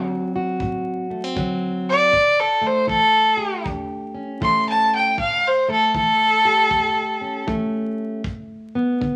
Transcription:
0.00 0.56 D3 medium
0.00 1.35 F#3 medium
0.00 1.10 C4 medium
0.00 0.34 F#4 medium
0.36 2.11 F#4 medium
0.60 1.33 A2 medium
0.60 kick medium
1.10 1.24 A3 medium
1.24 2.14 C4 soft
1.36 2.08 D3 medium
1.36 2.14 F#3 medium
1.36 kick medium
1.89 2.41 D5 loud
2.13 2.85 A2 medium
2.13 kick medium
2.39 2.68 A4 medium
2.62 4.41 A3 medium
2.66 2.89 C5 medium
2.87 3.60 E3 medium
2.87 3.64 A4 loud
2.87 kick medium
3.37 5.21 G4 medium
3.66 4.37 E2 medium
3.66 kick medium
4.14 5.16 C#4 medium
4.41 5.13 E3 medium
4.41 5.16 A3 medium
4.41 4.68 C6 medium
4.41 kick medium
4.69 4.94 A5 medium
4.95 5.19 G5 medium
5.18 5.90 A2 medium
5.18 5.49 F5 medium
5.18 kick medium
5.47 5.71 C5 medium
5.68 7.46 A3 medium
5.68 5.95 A4 medium
5.94 6.67 E3 medium
5.94 7.45 A4 loud
5.94 kick medium
6.45 8.22 G4 medium
6.71 7.43 E2 medium
6.71 kick medium
7.21 8.22 C#4 medium
7.47 8.19 E3 medium
7.47 8.22 A3 medium
7.47 kick medium
8.24 8.96 G2 medium
8.24 kick medium
8.75 9.15 B3 medium
9.01 9.15 D3 medium
9.01 kick medium

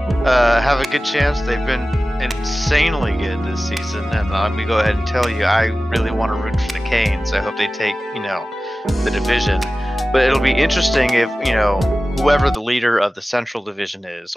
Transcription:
0.00 0.10 C#3 medium
0.00 0.10 E3 medium
0.00 0.19 B3 soft
0.00 1.21 E5 loud
0.07 0.81 F#1 loud
0.07 2.97 F#3 medium
0.07 3.39 F#3 medium
0.07 2.98 A3 medium
0.07 3.00 A3 medium
0.07 2.99 C#4 medium
0.07 3.00 F#5 medium
0.07 3.00 G#5 medium
0.07 3.00 E6 medium
0.07 kick loud
0.12 3.00 E4 medium
0.12 0.20 F#4 medium
0.21 3.04 G#4 medium
0.47 1.20 A3 medium
0.84 1.56 E4 medium
0.84 finger snap loud
1.20 1.79 F#1 loud
1.20 3.12 A3 medium
1.20 kick medium
1.57 2.29 E4 medium
1.78 1.93 C#2 loud
1.93 2.64 F#1 loud
1.93 2.66 G#4 medium
1.93 kick medium
2.30 3.12 E4 medium
2.30 finger snap loud
2.67 3.02 F#1 loud
2.67 3.12 G#4 medium
2.67 kick medium
3.00 4.09 D#2 loud
3.00 5.96 D#3 medium
3.00 5.90 F#3 medium
3.00 5.93 F#3 medium
3.00 5.91 A#3 medium
3.00 5.92 C#4 medium
3.00 5.93 F5 medium
3.00 5.93 C#6 medium
3.00 5.93 D#6 loud
3.00 kick loud
3.05 5.93 D#4 medium
3.05 5.94 F4 medium
3.39 4.12 F#3 medium
3.76 4.48 C#4 medium
3.76 finger snap loud
4.13 4.83 D#2 loud
4.13 5.95 F#3 medium
4.13 kick medium
4.49 5.21 C#4 medium
4.86 5.46 D#2 loud
4.86 5.58 F4 medium
4.86 kick medium
5.23 6.04 C#4 medium
5.23 finger snap loud
5.44 5.59 F#2 loud
5.59 5.94 D#2 loud
5.59 6.04 F4 medium
5.92 6.34 A1 loud
5.92 8.83 G3 medium
5.92 8.84 A3 medium
5.92 8.88 A3 medium
5.92 8.84 B3 medium
5.92 8.85 A4 medium
5.92 8.85 G5 medium
5.92 8.86 A5 medium
5.92 8.86 B5 medium
5.92 kick loud
5.92 closed hi-hat medium
5.98 8.85 C4 medium
5.98 8.86 E4 medium
6.32 6.53 B1 loud
6.32 7.05 C4 medium
6.54 7.04 A1 medium
6.54 kick medium
6.69 7.41 G4 medium
6.69 finger snap loud
6.69 closed hi-hat medium
7.06 7.41 A1 loud
7.06 8.97 C4 medium
7.06 kick medium
7.06 closed hi-hat medium
7.42 8.14 G4 medium
7.79 8.00 A4 medium
8.00 8.51 B4 medium
8.15 8.97 G4 medium
8.52 8.97 B4 medium
8.85 9.44 G#1 loud
8.85 10.30 G#3 medium
8.85 10.34 G#3 medium
8.85 10.32 B3 medium
8.85 10.31 A#4 medium
8.85 kick loud
8.85 closed hi-hat medium
8.85 crash medium
8.89 10.33 D#4 medium
8.89 8.98 F4 medium
8.89 10.34 F#4 medium
8.89 10.34 D#5 medium
8.89 10.34 F#5 medium
8.89 10.34 G#5 medium
8.98 10.37 F#4 medium
9.25 10.43 D#4 medium
9.25 10.61 G#5 medium
9.25 10.02 G#5 loud
9.25 closed hi-hat medium
9.47 10.32 G#1 medium
9.47 kick medium
9.62 10.43 B4 medium
9.62 finger snap loud
9.62 closed hi-hat medium
9.98 10.43 F#4 medium
9.98 10.32 F#5 loud
9.98 closed hi-hat medium
10.30 11.76 A3 medium
10.30 11.77 B4 medium
10.30 10.38 E5 medium
10.35 11.05 A1 loud
10.35 11.90 A3 medium
10.35 11.78 C4 medium
10.35 11.79 E4 medium
10.35 11.80 G4 medium
10.35 10.75 D5 loud
10.35 11.80 E5 medium
10.35 11.80 A5 medium
10.35 closed hi-hat medium
10.72 11.90 G4 medium
10.72 11.82 E5 loud
10.94 cross-stick medium
11.08 12.17 E4 medium
11.08 12.14 G5 medium
11.08 finger snap loud
11.08 closed hi-hat medium
11.45 11.80 A1 loud
11.45 11.90 C5 medium
11.45 closed hi-hat medium
11.78 12.37 F#1 loud
11.78 12.55 F#3 medium
11.78 12.55 A3 medium
11.78 12.55 C#4 medium
11.78 12.55 E5 medium
11.78 12.55 C#6 medium
11.78 kick loud
11.82 12.55 E4 medium
11.82 11.91 F#4 medium
11.82 11.97 E5 loud
11.82 closed hi-hat medium
11.91 12.55 G#4 medium
12.18 12.55 E4 medium
12.18 12.55 F#5 loud
12.18 closed hi-hat medium
12.39 12.55 F#1 medium
12.39 kick medium

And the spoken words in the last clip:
uh, have a good chance. They've been insanely good this season, and let me go ahead and tell you, I really want to root for the Canes. I hope they take you know the division, but it'll be interesting if you know whoever the leader of the Central Division is,